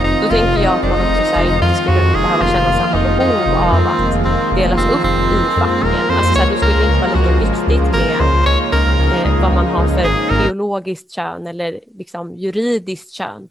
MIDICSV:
0, 0, Header, 1, 4, 480
1, 0, Start_track
1, 0, Key_signature, -4, "minor"
1, 0, Tempo, 526316
1, 35, Time_signature, 4, 2, 24, 8
1, 9592, End_track
2, 0, Start_track
2, 0, Title_t, "Tenor saxophone"
2, 0, Program_c, 0, 66
2, 35, Note_on_c, 0, 63, 98
2, 276, Note_on_c, 0, 65, 93
2, 289, Note_off_c, 0, 63, 0
2, 515, Note_on_c, 0, 63, 94
2, 529, Note_off_c, 0, 65, 0
2, 749, Note_off_c, 0, 63, 0
2, 755, Note_on_c, 0, 63, 99
2, 1438, Note_off_c, 0, 63, 0
2, 1475, Note_on_c, 0, 65, 96
2, 1714, Note_on_c, 0, 66, 92
2, 1727, Note_off_c, 0, 65, 0
2, 1955, Note_on_c, 0, 68, 101
2, 1969, Note_off_c, 0, 66, 0
2, 2195, Note_on_c, 0, 65, 99
2, 2208, Note_off_c, 0, 68, 0
2, 2674, Note_on_c, 0, 63, 87
2, 2688, Note_off_c, 0, 65, 0
2, 2909, Note_off_c, 0, 63, 0
2, 2915, Note_on_c, 0, 63, 95
2, 3393, Note_on_c, 0, 60, 88
2, 3407, Note_off_c, 0, 63, 0
2, 3732, Note_off_c, 0, 60, 0
2, 3875, Note_on_c, 0, 60, 78
2, 4098, Note_off_c, 0, 60, 0
2, 4355, Note_on_c, 0, 60, 84
2, 4578, Note_off_c, 0, 60, 0
2, 4597, Note_on_c, 0, 60, 89
2, 5317, Note_on_c, 0, 70, 99
2, 5331, Note_off_c, 0, 60, 0
2, 5558, Note_on_c, 0, 72, 103
2, 5571, Note_off_c, 0, 70, 0
2, 5792, Note_off_c, 0, 72, 0
2, 5797, Note_on_c, 0, 73, 106
2, 5905, Note_off_c, 0, 73, 0
2, 6038, Note_on_c, 0, 70, 111
2, 6516, Note_on_c, 0, 66, 90
2, 6529, Note_off_c, 0, 70, 0
2, 6755, Note_off_c, 0, 66, 0
2, 7236, Note_on_c, 0, 70, 95
2, 7476, Note_on_c, 0, 72, 100
2, 7490, Note_off_c, 0, 70, 0
2, 7710, Note_off_c, 0, 72, 0
2, 7715, Note_on_c, 0, 73, 112
2, 7823, Note_off_c, 0, 73, 0
2, 7954, Note_on_c, 0, 70, 105
2, 8401, Note_off_c, 0, 70, 0
2, 8434, Note_on_c, 0, 68, 75
2, 8658, Note_off_c, 0, 68, 0
2, 9153, Note_on_c, 0, 68, 101
2, 9394, Note_on_c, 0, 70, 103
2, 9408, Note_off_c, 0, 68, 0
2, 9592, Note_off_c, 0, 70, 0
2, 9592, End_track
3, 0, Start_track
3, 0, Title_t, "Supersaw synth"
3, 0, Program_c, 1, 81
3, 0, Note_on_c, 1, 51, 81
3, 0, Note_on_c, 1, 53, 76
3, 0, Note_on_c, 1, 56, 74
3, 0, Note_on_c, 1, 60, 74
3, 0, Note_on_c, 1, 65, 91
3, 1919, Note_off_c, 1, 60, 0
3, 1954, Note_on_c, 1, 58, 72
3, 5759, Note_off_c, 1, 51, 0
3, 5796, Note_on_c, 1, 49, 78
3, 7679, Note_off_c, 1, 65, 0
3, 7715, Note_on_c, 1, 63, 90
3, 9592, Note_off_c, 1, 49, 0
3, 9592, Note_off_c, 1, 53, 0
3, 9592, Note_off_c, 1, 56, 0
3, 9592, Note_off_c, 1, 58, 0
3, 9592, Note_off_c, 1, 63, 0
3, 9592, End_track
4, 0, Start_track
4, 0, Title_t, "Detuned saw bass"
4, 0, Program_c, 2, 39
4, 35, Note_on_c, 2, 29, 100
4, 128, Note_off_c, 2, 29, 0
4, 275, Note_on_c, 2, 29, 92
4, 368, Note_off_c, 2, 29, 0
4, 395, Note_on_c, 2, 29, 81
4, 488, Note_off_c, 2, 29, 0
4, 515, Note_on_c, 2, 29, 100
4, 608, Note_off_c, 2, 29, 0
4, 755, Note_on_c, 2, 29, 94
4, 848, Note_off_c, 2, 29, 0
4, 875, Note_on_c, 2, 29, 81
4, 968, Note_off_c, 2, 29, 0
4, 994, Note_on_c, 2, 29, 99
4, 1087, Note_off_c, 2, 29, 0
4, 1234, Note_on_c, 2, 29, 93
4, 1327, Note_off_c, 2, 29, 0
4, 1354, Note_on_c, 2, 29, 82
4, 1448, Note_off_c, 2, 29, 0
4, 1473, Note_on_c, 2, 41, 99
4, 1567, Note_off_c, 2, 41, 0
4, 1713, Note_on_c, 2, 41, 93
4, 1807, Note_off_c, 2, 41, 0
4, 1833, Note_on_c, 2, 41, 79
4, 1927, Note_off_c, 2, 41, 0
4, 1953, Note_on_c, 2, 29, 100
4, 2047, Note_off_c, 2, 29, 0
4, 2193, Note_on_c, 2, 29, 92
4, 2287, Note_off_c, 2, 29, 0
4, 2314, Note_on_c, 2, 29, 83
4, 2407, Note_off_c, 2, 29, 0
4, 2434, Note_on_c, 2, 29, 100
4, 2527, Note_off_c, 2, 29, 0
4, 2674, Note_on_c, 2, 29, 89
4, 2767, Note_off_c, 2, 29, 0
4, 2794, Note_on_c, 2, 29, 81
4, 2888, Note_off_c, 2, 29, 0
4, 2914, Note_on_c, 2, 41, 96
4, 3007, Note_off_c, 2, 41, 0
4, 3154, Note_on_c, 2, 29, 94
4, 3247, Note_off_c, 2, 29, 0
4, 3273, Note_on_c, 2, 29, 81
4, 3367, Note_off_c, 2, 29, 0
4, 3393, Note_on_c, 2, 41, 103
4, 3487, Note_off_c, 2, 41, 0
4, 3634, Note_on_c, 2, 29, 94
4, 3727, Note_off_c, 2, 29, 0
4, 3754, Note_on_c, 2, 29, 77
4, 3848, Note_off_c, 2, 29, 0
4, 3875, Note_on_c, 2, 29, 98
4, 3968, Note_off_c, 2, 29, 0
4, 4114, Note_on_c, 2, 29, 93
4, 4208, Note_off_c, 2, 29, 0
4, 4235, Note_on_c, 2, 29, 81
4, 4328, Note_off_c, 2, 29, 0
4, 4355, Note_on_c, 2, 29, 101
4, 4448, Note_off_c, 2, 29, 0
4, 4594, Note_on_c, 2, 29, 92
4, 4687, Note_off_c, 2, 29, 0
4, 4714, Note_on_c, 2, 29, 78
4, 4808, Note_off_c, 2, 29, 0
4, 4835, Note_on_c, 2, 29, 97
4, 4928, Note_off_c, 2, 29, 0
4, 5074, Note_on_c, 2, 41, 92
4, 5168, Note_off_c, 2, 41, 0
4, 5194, Note_on_c, 2, 41, 79
4, 5288, Note_off_c, 2, 41, 0
4, 5315, Note_on_c, 2, 27, 100
4, 5408, Note_off_c, 2, 27, 0
4, 5555, Note_on_c, 2, 41, 93
4, 5648, Note_off_c, 2, 41, 0
4, 5675, Note_on_c, 2, 41, 77
4, 5768, Note_off_c, 2, 41, 0
4, 5795, Note_on_c, 2, 37, 98
4, 5888, Note_off_c, 2, 37, 0
4, 6035, Note_on_c, 2, 37, 93
4, 6128, Note_off_c, 2, 37, 0
4, 6156, Note_on_c, 2, 37, 79
4, 6248, Note_off_c, 2, 37, 0
4, 6275, Note_on_c, 2, 37, 102
4, 6368, Note_off_c, 2, 37, 0
4, 6515, Note_on_c, 2, 37, 89
4, 6608, Note_off_c, 2, 37, 0
4, 6636, Note_on_c, 2, 37, 81
4, 6728, Note_off_c, 2, 37, 0
4, 6755, Note_on_c, 2, 32, 96
4, 6848, Note_off_c, 2, 32, 0
4, 6995, Note_on_c, 2, 37, 97
4, 7088, Note_off_c, 2, 37, 0
4, 7116, Note_on_c, 2, 37, 81
4, 7209, Note_off_c, 2, 37, 0
4, 7235, Note_on_c, 2, 32, 100
4, 7328, Note_off_c, 2, 32, 0
4, 7475, Note_on_c, 2, 37, 96
4, 7568, Note_off_c, 2, 37, 0
4, 7595, Note_on_c, 2, 37, 82
4, 7688, Note_off_c, 2, 37, 0
4, 7715, Note_on_c, 2, 37, 101
4, 7808, Note_off_c, 2, 37, 0
4, 7955, Note_on_c, 2, 37, 94
4, 8048, Note_off_c, 2, 37, 0
4, 8075, Note_on_c, 2, 37, 81
4, 8168, Note_off_c, 2, 37, 0
4, 8195, Note_on_c, 2, 37, 98
4, 8288, Note_off_c, 2, 37, 0
4, 8435, Note_on_c, 2, 37, 92
4, 8528, Note_off_c, 2, 37, 0
4, 8555, Note_on_c, 2, 37, 84
4, 8648, Note_off_c, 2, 37, 0
4, 8674, Note_on_c, 2, 37, 98
4, 8768, Note_off_c, 2, 37, 0
4, 8914, Note_on_c, 2, 37, 94
4, 9008, Note_off_c, 2, 37, 0
4, 9034, Note_on_c, 2, 37, 82
4, 9128, Note_off_c, 2, 37, 0
4, 9155, Note_on_c, 2, 32, 100
4, 9248, Note_off_c, 2, 32, 0
4, 9394, Note_on_c, 2, 32, 93
4, 9488, Note_off_c, 2, 32, 0
4, 9516, Note_on_c, 2, 32, 80
4, 9592, Note_off_c, 2, 32, 0
4, 9592, End_track
0, 0, End_of_file